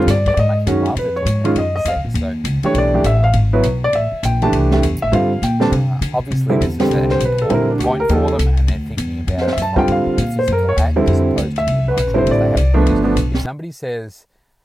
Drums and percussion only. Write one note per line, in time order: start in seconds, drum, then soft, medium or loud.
0.08 snare soft
0.08 hi-hat pedal medium
0.08 ride medium
0.26 kick medium
0.26 ride soft
0.37 ride medium
0.67 hi-hat pedal medium
0.67 ride medium
0.86 ride soft
0.97 ride medium
1.26 hi-hat pedal medium
1.26 ride medium
1.45 ride soft
1.56 ride medium
1.85 hi-hat pedal medium
1.85 ride medium
2.15 ride medium
2.45 hi-hat pedal medium
2.45 ride medium
2.63 ride soft
2.75 ride medium
3.04 hi-hat pedal medium
3.04 ride medium
3.33 ride medium
3.63 hi-hat pedal medium
3.63 ride medium
3.93 ride medium
4.23 hi-hat pedal medium
4.23 ride medium
4.42 ride soft
4.53 ride medium
4.71 snare medium
4.83 hi-hat pedal medium
4.83 ride medium
5.13 ride medium
5.43 hi-hat pedal medium
5.43 ride medium
5.61 snare soft
5.72 ride medium
6.02 hi-hat pedal medium
6.02 ride medium
6.31 ride medium
6.62 hi-hat pedal soft
6.62 ride medium
6.79 snare soft
6.79 ride soft
6.91 ride medium
7.09 snare soft
7.20 hi-hat pedal medium
7.20 ride medium
7.38 ride soft
7.50 ride soft
7.80 hi-hat pedal medium
7.80 ride medium
8.09 ride medium
8.28 ride soft
8.39 hi-hat pedal medium
8.39 ride medium
8.57 ride soft
8.68 ride medium
8.98 hi-hat pedal medium
8.98 ride medium
9.28 ride medium
9.38 snare soft
9.47 snare soft
9.58 hi-hat pedal medium
9.58 ride medium
9.76 kick medium
9.88 ride medium
10.18 hi-hat pedal medium
10.18 ride medium
10.48 ride medium
10.78 hi-hat pedal medium
10.78 ride medium
11.07 ride medium
11.38 hi-hat pedal medium
11.38 ride medium
11.56 ride soft
11.68 ride medium
11.97 hi-hat pedal medium
11.97 ride medium
12.27 ride medium
12.57 hi-hat pedal medium
12.57 ride medium
12.87 ride medium
13.17 hi-hat pedal medium
13.17 ride medium
13.34 snare medium